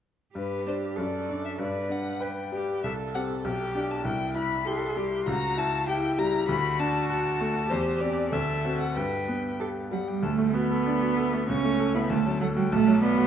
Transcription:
0.34 G2 G4 B4
0.66 D4 C5 D5
0.97 F#2 A4 D5
1.29 D4 D5
1.45 E5
1.59 G2 B4 D5
1.89 D4 F#5
2.21 B4 G5
2.52 G3 G4
2.83 C2 A4 E5
3.15 C4 G4 F#5
3.45 B1 G4 G5
3.75 D4 G4
3.91 A5
4.05 C2 E4 G5
4.36 E4 B5
4.65 G4 A4 C6
4.96 G3 G4
5.27 C#2 F#4 A#5
5.57 E4 A5
5.88 E4 G4 G5
6.19 G3 A#5
6.48 D2 F#4 B5
6.79 D4 A5
7.09 F#4 A5
7.41 A3
7.69 E2 G4 C5
8.00 C4 G4 D5
8.31 D2 A4 E5
8.65 C4 F#4
8.81 F#5
8.95 G2 B4 G5
9.28 B3
9.60 G4 A4
9.91 F#3 G3 F#5
10.08 G3 G5
10.23 D2 A3 A5
10.38 A3
10.54 B3 F#4 B5
10.71 A4
10.86 D4
11.01 F#4
11.17 A4
11.33 A3
11.49 C#2 C#4 C#6
11.65 A3
11.80 A4
11.95 B3 E4 B5
12.10 D2 A3 A5
12.26 F#3
12.40 F#3 A4 F#5
12.56 G3 F#4 G5
12.71 B1 A3 A5
12.88 F#3
13.02 B3 D5 B5
13.17 F#4

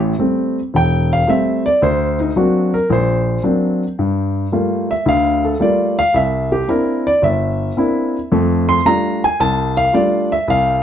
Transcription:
Already playing: A1 A2
0.19 G3 A3 C4
0.74 E1 G5
1.13 F5
1.27 G3 A3 C4 E5
1.66 D5
1.82 D2 C5
2.20 D#4
2.36 F#3 A#3 C4 D4 F#4
2.74 A#4
2.90 A#1 C5
3.43 F#3 A#3 C4 D4
3.99 G2
4.52 G3 A3 A#3 F4
4.91 E5
5.06 D2 D3 F5
5.45 A4
5.60 G3 A3 A#3 F4 D5
5.99 F5
6.14 C2 E5
6.52 G4
6.68 A#3 C4 D4 E4 A#4
7.07 D5
7.22 G1 E5
7.77 A#3 C4 D4 E4
8.32 F2 A3
8.69 C6
8.85 G3 A3 D4 F4 A#5
9.24 G#5
9.40 C2 A5
9.77 F5
9.93 G3 A3 D4 F4 D5
10.32 E5
10.48 C2 F5

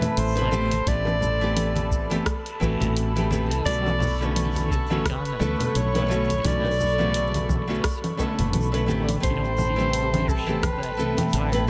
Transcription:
Already playing: E3 A3 B3 C4 A4 B4 A5 B5
0.01 open hi-hat, high bongo, low conga, shaker
0.17 A1 C5, open hi-hat, shaker
0.36 E3 A3 B3 C4 B4, open hi-hat, high bongo, shaker
0.51 E3 A3 B3 C4 G4, low conga, shaker
0.71 open hi-hat, high conga, shaker
0.86 A1 E3 A3 B3 C4 G4 D5, kick, open hi-hat, shaker
1.05 high bongo, low conga, shaker
1.21 low conga, shaker
1.41 E3 A3 B3 C4 G4, shaker
1.57 open hi-hat, low conga, shaker
1.76 open hi-hat, high conga, shaker
1.91 kick, shaker
2.10 E3 A3 B3 C4 G4, open hi-hat, low conga, shaker
2.26 kick, cross-stick, open hi-hat, shaker
2.46 open hi-hat, shaker
2.60 A1 E3 A3 B3 C4 F#4, kick, high bongo, low conga, shaker
2.80 A1, open hi-hat, low conga, shaker
2.97 open hi-hat, shaker
3.16 E3 A3 B3 C4 G4, open hi-hat, low conga, shaker
3.30 E3 A3 B3 C4 G4, high conga, shaker
3.50 C2, open hi-hat, shaker
3.65 B1 D3 A3 B3 C#4 F#4 D5 C#6, kick, open hi-hat, shaker
3.86 low conga, shaker
4.00 low conga, shaker
4.21 D3 A3 B3 C#4 F#4, shaker
4.36 open hi-hat, low conga, shaker
4.55 open hi-hat, high conga, shaker
4.70 A4, kick, shaker
4.90 D3 A3 B3 C#4 F#4, low conga, shaker
5.05 F#1 B4, kick, cross-stick, open hi-hat, high conga, shaker
5.25 open hi-hat, shaker
5.39 D2 D3 A3 B3 C#4 A4, low conga, shaker
5.60 open hi-hat, high bongo, low conga, shaker
5.75 B1 C#5, open hi-hat, shaker
5.94 D3 A3 B3 C#4 B4, open hi-hat, high bongo, low conga, shaker
6.08 D3 A3 B3 C#4 F#4, shaker
6.30 open hi-hat, high conga, shaker
6.43 B1 D3 A3 B3 C#4 F#4 D5, kick, open hi-hat, low conga, shaker
6.65 high bongo, shaker
6.80 low conga, shaker
6.98 C#3 D3 A3 B3 F#4, low conga, shaker
7.14 open hi-hat, shaker
7.34 open hi-hat, high conga, shaker
7.49 kick, low conga, shaker
7.67 D3 A3 B3 C#4 F#4, shaker
7.84 kick, cross-stick, open hi-hat, shaker
8.04 open hi-hat, low conga, shaker
8.17 D3 A3 B3 C#4 A4, kick, high bongo, shaker
8.39 F#1, open hi-hat, low conga, shaker
8.53 B1, open hi-hat, low conga, shaker
8.72 D3 A3 B3 C#4 B4, open hi-hat, shaker
8.86 A1 E3 A3 B3 C4 G4 G5 A5 B5, high conga, shaker
9.09 open hi-hat, low conga, shaker
9.20 A1 E3 A3 B3 C4 G4 C5, kick, open hi-hat
9.24 shaker
9.44 shaker
9.58 low conga, shaker
9.76 E3 G3 A3 C4 G4, shaker
9.93 open hi-hat, shaker
10.14 open hi-hat, high conga, low conga, shaker
10.28 A4, kick, shaker
10.46 E3 A3 B3 C4 G4, shaker
10.63 E1 B4, kick, cross-stick, open hi-hat, high conga, low conga, shaker
10.83 open hi-hat, shaker
10.97 C2 E3 A3 B3 C4 A4, shaker
11.17 open hi-hat, high bongo, low conga, shaker
11.33 A1, open hi-hat, shaker
11.52 E3 A3 B3 C4 B4, open hi-hat, high bongo, shaker

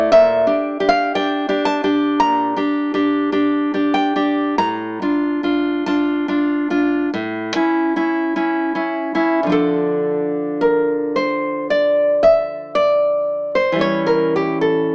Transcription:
Already playing: D5
0.12 A#2 E5
0.47 D4 G4
0.80 D4 G4
0.89 F5
1.15 D4 G4 G5
1.49 D4 G4
1.65 A5
1.84 D4 G4
2.20 A#2 A#5
2.56 D4 G4
2.94 D4 G4
3.32 D4 G4
3.74 D4 G4
3.94 G5
4.16 D4 G4
4.58 A2 A#5
5.02 D4 F4
5.43 D4 F4
5.86 D4 F4 A5
6.28 D4 F4
6.70 D4 F4
7.14 A2
7.55 C#4 E4
7.96 C#4 E4
8.36 C#4 E4
8.75 C#4 E4
9.15 C#4 E4
9.43 D3 F3
9.49 D4 A4
10.61 A#4
11.16 C5
11.70 D5
12.23 E5
12.75 D5
13.55 C5
13.72 E3 G3
13.79 C#4 C#5
14.07 A#4
14.36 G4
14.61 A4

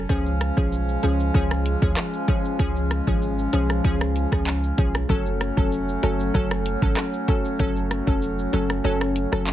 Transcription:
Already playing: C#4
0.09 C#2 F3 G#3 C#4 G#4, kick, shaker
0.26 shaker
0.41 cross-stick, closed hi-hat, shaker
0.57 B1 F3 C#4 G#4, kick, shaker
0.72 shaker
0.89 shaker
1.03 C#2 F3 C#4 G#4, closed hi-hat, shaker
1.20 shaker
1.34 C#2 F3 C#4 G#4, kick, shaker
1.51 cross-stick, shaker
1.66 closed hi-hat, shaker
1.82 D2 F3 C#4 G#4, kick, shaker
1.97 cross-stick, clap, shaker
2.13 shaker
2.28 F3 C#4 G#4, kick, closed hi-hat, shaker
2.45 shaker
2.59 C#2 F3 C#4 G#4, kick, shaker
2.76 shaker
2.91 cross-stick, closed hi-hat, shaker
3.07 G#1 F3 C#4 G#4, kick, shaker
3.22 shaker
3.39 shaker
3.53 B1 F3 C#4 G#4, closed hi-hat, shaker
3.70 cross-stick, shaker
3.84 C#2 F3 C#4 G#4, kick, shaker
4.01 cross-stick, shaker
4.16 closed hi-hat, shaker
4.32 C#2 F3 C#4 G#4, kick, cross-stick, shaker
4.47 clap, shaker
4.63 shaker
4.78 B1 F3 C#4 G#4, kick, closed hi-hat, shaker
4.95 cross-stick, shaker
5.09 F#1 F#3 A3 C#4 A4, kick, shaker
5.26 shaker
5.41 cross-stick, closed hi-hat, shaker
5.57 F1 F#3 C#4 A4, kick, shaker
5.72 shaker
5.89 shaker
6.03 F#1 F#3 C#4 A4, closed hi-hat, shaker
6.20 shaker
6.34 F#1 F#3 C#4 A4, kick, shaker
6.51 cross-stick, shaker
6.66 closed hi-hat, shaker
6.82 G#1 F#3 C#4 A4, kick, shaker
6.97 cross-stick, clap, shaker
7.13 shaker
7.28 F#3 C#4 A4, kick, closed hi-hat, shaker
7.45 shaker
7.59 F#1 F#3 C#4 A4, kick, shaker
7.76 shaker
7.91 cross-stick, closed hi-hat, shaker
8.07 F1 F#3 C#4 A4, kick, shaker
8.22 shaker
8.39 shaker
8.53 F#1 F#3 C#4 A4, closed hi-hat, shaker
8.70 cross-stick, shaker
8.84 F#1 F#3 C#4 A4, shaker
9.01 cross-stick, shaker
9.16 closed hi-hat, shaker
9.32 F#1 F#3 C#4 A4, cross-stick, shaker
9.47 clap, shaker

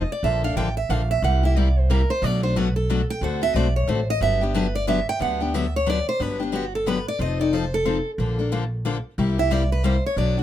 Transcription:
Already playing: D#5
0.12 D5
0.23 A#1 D3 F3 A#3 D4 A4 E5
0.44 A#3 D4 A4 F5
0.56 A1 D3 F3 A#3 D4 A4 G5
0.77 E5
0.89 A#1 D3 F3 A#3 D4 A4 F5
1.11 E5
1.22 C2 C3 G3 A#3 E4 G4 F#5
1.43 A#3 E4 G4 E5
1.56 C3 G3 A#3 E4 G4 D5
1.79 C5
1.90 C3 G3 A#3 E4 G4 A#4
2.10 C5
2.22 B1 B2 F#3 A3 D4 F#4 D5
2.43 A3 D4 F#4 C5
2.56 B2 F#3 A3 D4 F#4 B4
2.76 A4
2.90 B2 F#3 A3 D4 F#4
3.10 G5
3.21 D2 D3 A3 C4 F#4 A4 F#5
3.41 C4 F#4 A4 E5
3.54 B1 D3 A3 C4 F#4 A4 D5
3.76 C#5
3.87 A1 D3 A3 C4 F#4 A4 C5
4.10 D#5
4.21 G1 D3 F#3 B3 D4 G4 E5
4.41 B3 D4 G4
4.54 D3 F#3 B3 D4 G4 B4
4.75 D5
4.87 D3 F#3 B3 D4 G4 E5
5.09 G5
5.20 D2 D3 F#3 B3 D4 G4 F#5
5.40 B3 D4 G4 G5
5.54 D3 F#3 B3 D4 G4 E5
5.76 C#5
5.86 D3 F#3 B3 D4 G4 D5
6.09 C5
6.20 G1 D3 F#3 B3 D4 G4 B4
6.40 B3 D4 G4
6.52 D3 F#3 B3 D4 F#4 G4
6.75 A4
6.86 D3 F#3 B3 D4 G4 B4
7.08 D5
7.19 F1 F3 C4 D#4 A4 D#5
7.39 C4 D#4 A4 D5
7.53 F3 C4 D#4 A4 C5
7.74 A4
7.85 F3 C4 D#4 A4
8.18 A#1 D3 F3 A#3 D4 A4
8.39 A#3 D4 A4
8.52 D3 F3 A#3 D4 A4
8.85 D3 F3 A#3 D4 A4
9.18 C2 C3 G3 A#3 E4 G4
9.38 A#3 E4 G4 E5
9.51 C3 G3 A#3 E4 G4 D5
9.72 B4
9.84 C3 G3 A#3 E4 G4 C5
10.06 C#5
10.16 B1 B2 F#3 A3 D4 F#4 D5
10.37 A3 D4 F#4

